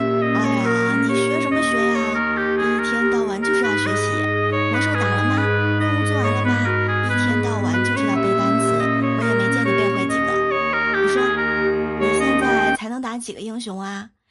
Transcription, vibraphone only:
0.00 G4
0.22 C#4
0.64 A#4
0.86 C#4
1.07 G4
1.28 C#4
1.71 G4
1.93 A#3
2.36 G4
2.79 A#3
3.00 G4
3.22 A#3
3.43 G4
3.64 D#4
3.86 G#4
4.07 D#4
4.29 G#4
4.50 D#4
4.94 B4
5.15 D#4
5.37 G#4
5.58 D#4
6.01 G#4
6.23 B3
6.66 F#4
7.09 B3
7.29 G#4
7.52 B3
7.73 F#4
7.94 C#4
8.15 G4
8.37 C#4
8.58 G4
8.79 C#4
9.22 A#4
9.43 C#4
9.65 G4
9.86 C#4
10.28 G4
10.49 A#3
10.92 G4
11.34 A#3
11.55 G4
11.76 A#3
11.97 G4
12.19 C#4
12.40 G4
12.62 C#4

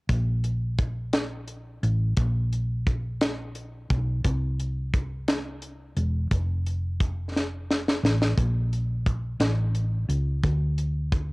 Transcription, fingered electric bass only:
0.10 A#1
1.83 A1
2.17 A#1
3.90 B1
4.24 C2
5.97 E1
6.31 F1
8.03 A1
8.37 A#1
9.40 A1
10.09 C#2
10.44 D2

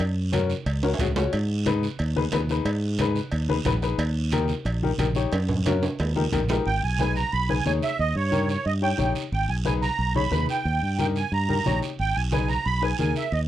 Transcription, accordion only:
6.66 G5
6.84 G#5
7.00 G#5
7.16 A#5
7.33 B5
7.49 G#5
7.65 G#5
7.83 E5
8.00 D#5
8.16 C#5
8.50 C#5
8.66 D#5
8.83 G5
9.33 G5
9.49 G#5
9.66 G#5
9.82 A#5
10.16 B5
10.50 G5
10.99 G5
11.17 G#5
11.33 A#5
12.00 G5
12.15 G#5
12.32 G#5
12.49 A#5
12.65 B5
12.83 G#5
12.99 G#5
13.17 E5
13.33 D#5

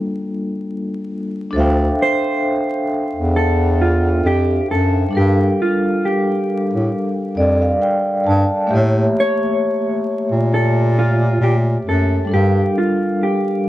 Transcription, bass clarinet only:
1.55 D2
3.15 E2
4.24 F2
4.69 F#2
5.14 G2
6.73 A2
7.38 F2
8.27 G2
8.72 A2
10.32 A#2
11.40 A#2
11.85 F#2
12.30 G2

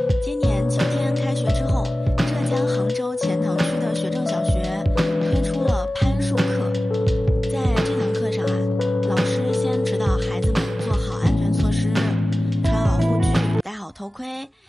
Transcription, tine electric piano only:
Already playing: B4 C5
0.43 B2 A3 D4 C#5
0.77 D5
1.47 E5
2.18 B2 A3 D4
2.52 B4
3.21 E3 G#3 D4 C#5
3.56 D5
4.26 E5
4.96 E3 G#3 D4 B4
5.60 C5
5.65 C#5
6.01 A2 F#3 C#4
6.35 B4
6.91 A4
7.75 A4
8.44 A2 F#3 C#4 C#5
8.79 B4
9.49 A4
11.22 A2 E3 G#3
11.26 B3 C#4
12.97 A2 E3 A3
13.01 B3 E4

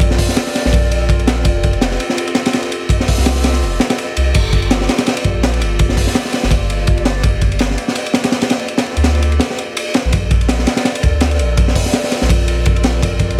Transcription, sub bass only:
Already playing: A#1
0.65 A#1
1.45 F1
3.18 C2
3.62 F1
4.16 C2
4.35 G1
5.25 A#1
5.61 G1
6.43 G1
7.24 G1
8.96 D2
10.04 A#1
10.13 A#1
11.03 D2
11.39 A#1
12.22 A#1
13.03 A#1

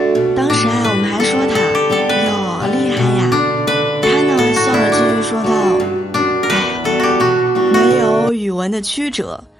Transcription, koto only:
Already playing: D4 F#4 A4
0.50 D4
0.84 B4
1.20 A4
1.55 A4
1.75 G4
1.92 A4
2.09 B4
3.32 D4
3.67 B4
4.03 A4
4.39 A4
4.56 F#4
4.74 E4
4.92 D4
6.14 D4
6.43 A#4
6.50 B4
6.85 A4
7.00 F#4 G4
7.21 F#4
7.74 F#4

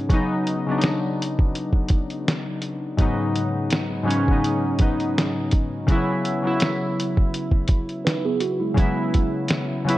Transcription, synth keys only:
Already playing: G#2 C#3 F#3 B3 C#4 F#4
0.09 C#3 F#3 B3
0.14 D#4
0.67 C#3 F#3 B3
0.71 D4
0.78 D#4
2.97 G#2 C#3 F#3 B3
3.02 D#4
4.03 G#2 C#3 F#3 B3
4.08 C#4
4.27 G#2 C#3 F#3 B3
4.33 D#4
4.78 G#2 C#3 F#3 B3
4.82 D#4
5.87 C#3 F#3 B3
5.92 E4
6.42 C#3 F#3 B3
6.47 E4
8.74 C#3 F#3 B3
8.79 E4
9.85 C#3 F#3 B3
9.90 E4

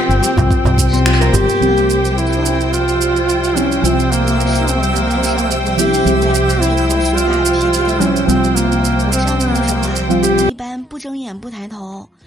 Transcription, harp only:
Already playing: C4 F4 G4 A#4
0.22 G4
0.37 F4
0.93 C4
1.06 F4
1.20 A#4
1.33 C4

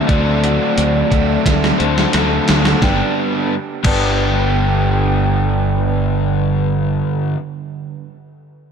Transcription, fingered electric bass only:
0.09 D2
0.78 D2
1.12 D2
1.46 D2
1.80 D2
2.14 D2
2.49 D2
2.82 G1
3.85 G1

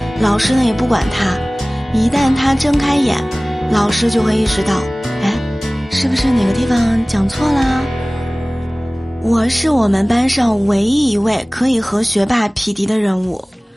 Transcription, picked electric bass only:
0.15 A1
0.44 A1
0.73 A1
1.02 E1
1.60 C#2
1.88 E1
2.17 E1
2.45 E1
2.74 D#2
3.04 D#2
3.32 D#2
3.61 D#2
3.89 D#2
4.18 D#2
4.46 D2
5.04 B2
5.34 D2
5.62 D2
5.92 F#2
6.19 E1
6.48 E1
6.77 E1
7.06 E1
7.35 E1
7.63 E1

